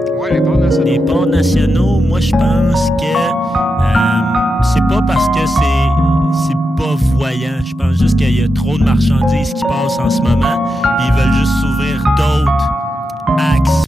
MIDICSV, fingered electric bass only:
0, 0, Header, 1, 3, 480
1, 0, Start_track
1, 0, Key_signature, -5, "major"
1, 0, Tempo, 810811
1, 1375, Time_signature, 4, 2, 24, 8
1, 8193, End_track
2, 0, Start_track
2, 0, Title_t, "Fingered electric bass"
2, 0, Program_c, 0, 33
2, 323, Note_on_c, 0, 36, 97
2, 410, Note_off_c, 0, 36, 0
2, 800, Note_on_c, 0, 41, 73
2, 888, Note_off_c, 0, 41, 0
2, 900, Note_on_c, 0, 31, 84
2, 1025, Note_off_c, 0, 31, 0
2, 1041, Note_on_c, 0, 35, 75
2, 1129, Note_off_c, 0, 35, 0
2, 1142, Note_on_c, 0, 28, 78
2, 1356, Note_off_c, 0, 28, 0
2, 1378, Note_on_c, 0, 30, 92
2, 1733, Note_off_c, 0, 30, 0
2, 2242, Note_on_c, 0, 29, 78
2, 2329, Note_off_c, 0, 29, 0
2, 2718, Note_on_c, 0, 34, 77
2, 2819, Note_off_c, 0, 34, 0
2, 2819, Note_on_c, 0, 32, 86
2, 3273, Note_off_c, 0, 32, 0
2, 3299, Note_on_c, 0, 37, 97
2, 3653, Note_off_c, 0, 37, 0
2, 4152, Note_on_c, 0, 36, 84
2, 4244, Note_off_c, 0, 36, 0
2, 4631, Note_on_c, 0, 41, 78
2, 4731, Note_on_c, 0, 31, 91
2, 4740, Note_off_c, 0, 41, 0
2, 5189, Note_off_c, 0, 31, 0
2, 5215, Note_on_c, 0, 30, 108
2, 5571, Note_off_c, 0, 30, 0
2, 6079, Note_on_c, 0, 29, 92
2, 6168, Note_off_c, 0, 29, 0
2, 6562, Note_on_c, 0, 34, 82
2, 6661, Note_off_c, 0, 34, 0
2, 6661, Note_on_c, 0, 32, 89
2, 7114, Note_off_c, 0, 32, 0
2, 7142, Note_on_c, 0, 37, 106
2, 7495, Note_off_c, 0, 37, 0
2, 8002, Note_on_c, 0, 36, 84
2, 8102, Note_off_c, 0, 36, 0
2, 8102, Note_on_c, 0, 39, 86
2, 8193, Note_off_c, 0, 39, 0
2, 8193, End_track
3, 0, Start_track
3, 0, Title_t, "Muted fingered electric bass strokes"
3, 185, Note_on_c, 9, 29, 43
3, 244, Note_off_c, 9, 29, 0
3, 662, Note_on_c, 9, 29, 43
3, 721, Note_off_c, 9, 29, 0
3, 1761, Note_on_c, 9, 29, 47
3, 1820, Note_off_c, 9, 29, 0
3, 2104, Note_on_c, 9, 29, 48
3, 2164, Note_off_c, 9, 29, 0
3, 2582, Note_on_c, 9, 29, 50
3, 2642, Note_off_c, 9, 29, 0
3, 3677, Note_on_c, 9, 29, 43
3, 3736, Note_off_c, 9, 29, 0
3, 4016, Note_on_c, 9, 29, 47
3, 4076, Note_off_c, 9, 29, 0
3, 4495, Note_on_c, 9, 29, 42
3, 4554, Note_off_c, 9, 29, 0
3, 5595, Note_on_c, 9, 29, 50
3, 5654, Note_off_c, 9, 29, 0
3, 5942, Note_on_c, 9, 29, 46
3, 6001, Note_off_c, 9, 29, 0
3, 6420, Note_on_c, 9, 29, 49
3, 6479, Note_off_c, 9, 29, 0
3, 7523, Note_on_c, 9, 29, 47
3, 7582, Note_off_c, 9, 29, 0
3, 7864, Note_on_c, 9, 29, 48
3, 7923, Note_off_c, 9, 29, 0
3, 8193, End_track
0, 0, End_of_file